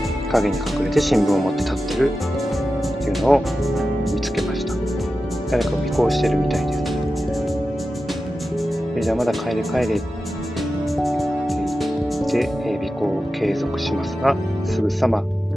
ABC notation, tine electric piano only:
X:1
M:4/4
L:1/8
Q:"Swing 16ths" 1/4=97
K:Bblyd
V:1 name="Tine electric piano"
[CDGA]3 [CDGA] z3 [CDGA] | [CDFG]3 [CDFG] [CDFG]4 | [CDFG]3 [CDFG] z [CDFG]3 | z8 |
z8 | z8 |]